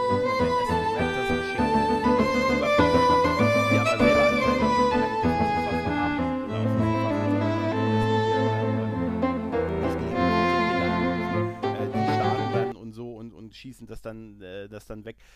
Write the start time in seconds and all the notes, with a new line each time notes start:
Already playing: B4 B5
0.09 G2 B3
0.25 C5 C6
0.39 E2 B3 B4 B5
0.68 E2 B3 A4 A5
0.98 E2 B3 G4 G5
1.29 E2 B3
1.58 D2 B3 A4 A5
1.73 D2 A3
1.89 D2 B3
2.03 D2 B3 B4 B5
2.18 D2 A3 C5 C6
2.34 D2 B3
2.48 D2 B3
2.64 D5 D6
2.78 E2 D4 B4 B5
2.94 E2 C4
3.09 E2 D4
3.24 E2 D4 C5 C6
3.39 A2 B3 D5 D6
3.54 A2 C4
3.69 A2 C4
3.85 E5 E6
3.99 D2 B3 D5 D6
4.14 D2 A3
4.30 D2 B3
4.41 D2 C5 C6
4.46 B3
4.60 D2 A3 B4 B5
4.76 D2 B3
4.91 D2 B3 A4 A5
5.23 E2 B3 G#4 G#5
5.39 E2 A3
5.55 E2 B3
5.70 E2 B3
5.86 E2 D4
6.02 E2
6.17 E2 C4
6.48 A2 A3 E5
6.63 C4 C5
6.79 A3 E4 E5
6.94 C4 C5
7.09 G#2 G#3 D4 E5
7.25 B3 D5
7.41 G#3 E4 E5
7.57 B3 D5
7.71 A2 C4 A4 C5
7.86 A3 A4
8.02 C4 C5
8.16 A3 A4
8.32 A2 C4 C5
8.47 A3 A4
8.62 C4 C5
8.77 A3 A4
8.92 F2 C4 C5
9.07 A3 A4
9.22 C4 C5
9.37 A3 A4
9.52 E2 E3 A#3 C5
9.68 G3 A#4
9.83 E3 C4 C5
9.98 G3 A#4
10.13 F2 C4 F4 C5
10.29 A3 A4
10.44 C4 C5
10.58 A3 A4
10.73 F2 C4 C5
10.88 A3 A4
11.03 C4 C5
11.18 A3 A4
11.33 A2 F3 C5
11.63 A2 C3 G4 A4
11.78 A2 C3 F4
11.93 A2 A3 F#4 D5
12.07 A2 D3 A4
12.23 A2 F#3 G4 C5
12.38 A2 D3 A4
12.53 B2 G3 D5